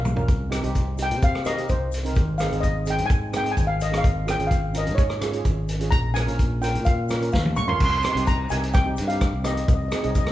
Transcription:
Already playing: B1
0.05 mid tom, shaker
0.15 C#4 F4 A#4, floor tom, shaker
0.28 C2, kick, closed hi-hat, shaker
0.50 C4 D#4 G4, cross-stick, closed hi-hat, shaker
0.62 C2 C4 D#4 G4, closed hi-hat, shaker
0.75 kick, closed hi-hat, shaker
0.97 C4 D#4 G4, closed hi-hat, shaker
1.02 G5
1.11 C3, closed hi-hat
1.22 F5, kick, closed hi-hat, shaker
1.35 cross-stick
1.44 C4 D#4 A#4 D#5, cross-stick, closed hi-hat, shaker
1.57 C4 D#4 G4, closed hi-hat
1.69 C2 C5, kick, closed hi-hat, shaker
1.92 closed hi-hat, shaker
2.03 C4 D#4 A#4, closed hi-hat, shaker
2.15 G#1, kick, closed hi-hat, shaker
2.38 C4 D#4 G#4 F5, cross-stick, closed hi-hat, shaker
2.50 G#1 C4 D#4 G#4, closed hi-hat
2.60 D#5, kick, closed hi-hat, shaker
2.85 C4 D#4 G#4, closed hi-hat, shaker
2.90 G5
2.98 G#2, closed hi-hat
3.06 G#5
3.10 kick, closed hi-hat, shaker
3.32 C4 D#4 G#4, cross-stick, closed hi-hat, shaker
3.37 G5
3.43 C4 D#4 G#4, closed hi-hat
3.51 G#5
3.57 G#1, kick, closed hi-hat, shaker
3.67 F5
3.81 D#5, closed hi-hat, shaker
3.91 C4 D#4 G#4, cross-stick, closed hi-hat
3.98 F5
4.04 G#1, kick, closed hi-hat, shaker
4.26 C#4 F4 G#4, cross-stick, closed hi-hat, shaker
4.30 G5
4.39 G#1 C#4 F4 G#4, closed hi-hat, shaker
4.47 F5
4.51 kick, closed hi-hat, shaker
4.73 C#4 F4 A#4, closed hi-hat, shaker
4.78 D#5
4.87 G#2, closed hi-hat
4.95 C#5, kick, closed hi-hat, shaker
5.10 cross-stick
5.21 C#4 F4 G#4, cross-stick, closed hi-hat, shaker
5.32 C#4 F4 G#4, closed hi-hat
5.45 G#1, kick, closed hi-hat, shaker
5.68 closed hi-hat, shaker
5.79 C#4 F4 G#4, closed hi-hat
5.91 A#1 A#5, kick, closed hi-hat, shaker
6.13 C#4 F4 A#4 G#5, cross-stick, closed hi-hat, shaker
6.26 A#1 C#4 F4 A#4, closed hi-hat, shaker
6.39 kick, closed hi-hat, shaker
6.61 C#4 F4 A#4 G5, closed hi-hat, shaker
6.75 A#2, closed hi-hat
6.85 F5, kick, closed hi-hat, shaker
7.09 C#4 F4 A#4, cross-stick, closed hi-hat, shaker
7.20 C#4 F4 A#4, closed hi-hat, shaker
7.32 D#2 F5, kick, snare, shaker
7.45 high tom
7.56 C#2 C#6, mid tom, shaker
7.67 C#4 F4 A#4 C6, floor tom
7.75 C6
7.80 C2, kick, crash, shaker
7.84 C6
7.90 C6
7.98 C6
8.02 C4 D#4 G4 C6, cross-stick, closed hi-hat, shaker
8.12 C2 C4 D#4 C6
8.16 G4, closed hi-hat
8.27 A#5, kick, closed hi-hat, shaker
8.50 C2 C4 D#4 G4 G#5, closed hi-hat, shaker
8.63 closed hi-hat
8.73 G5, kick, cross-stick, closed hi-hat, shaker
8.84 C4 D#4 G4
8.97 G2, closed hi-hat, shaker
9.07 C4 D#4 G4 F5, closed hi-hat, shaker
9.21 kick, cross-stick, closed hi-hat, shaker
9.33 C2
9.43 C4 D#4 G4 D#5, cross-stick, closed hi-hat, shaker
9.54 D#5, closed hi-hat
9.60 D#5
9.66 C2 D#5, kick, closed hi-hat, shaker
9.74 D#5
9.82 D#5
9.88 C4 D#4 G#4 D#5, cross-stick, closed hi-hat, shaker
9.96 D#5
10.02 C2 C4 D#4 G#4 D#5, closed hi-hat
10.11 D#5, shaker
10.15 D#5, kick, closed hi-hat
10.27 cross-stick

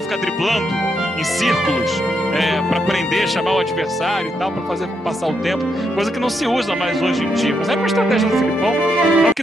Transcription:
Already playing: G2 D3 D4
0.03 A#3 G4 A#5
0.19 G4
0.35 A#3
0.50 E2 G3 A#4 C6
0.66 G3
0.74 G5
0.82 C4 G4
0.97 F2 A3 F5
1.13 A3
1.20 E5
1.29 C4 F4
1.44 F2 E3 D5
1.60 C3
1.67 C5
1.75 C4
1.91 G3 A#4
2.06 E4
2.22 G3
2.38 F2 F3 A5
2.50 A3 G4
2.62 F4
2.70 C4 F4
2.85 C2 E3 G4 A#5
3.02 A#3
3.11 A#4
3.18 C4 E4
3.34 F2 F3 A4 A5
3.51 C3
3.68 C4
3.84 A3 A5
4.00 F4
4.08 C6
4.17 A3
4.32 F2 D4 A4
4.46 G3 F4
4.58 F3 A4
4.70 G4
4.81 G3 C4 A4
4.93 F4
5.05 A3 A4
5.16 F4
5.28 F2 A#3 D4 C5
5.40 G4
5.52 C4 C5
5.64 A#4
5.75 F2 A3 C#4 C#5
5.87 G4
5.98 C#5
6.10 A#4
6.21 D2 F4 D5
6.34 D5
6.45 F4
6.57 E4
6.69 D4 D5
6.81 F4
6.93 C4 D5
7.05 F4
7.16 G2 A#3 G4
7.28 D5
7.39 A3 A#4
7.51 A4
7.62 G3 D5
7.74 A#4
7.86 D5
7.98 A#4
8.09 F2 A3 A4 D5
8.21 D5
8.31 C4 A4
8.44 G4
8.55 D4 A4 D5
8.67 A4
8.78 F4 D5
8.90 A4
9.02 G2 E4 G4
9.14 D5
9.26 D4 G4

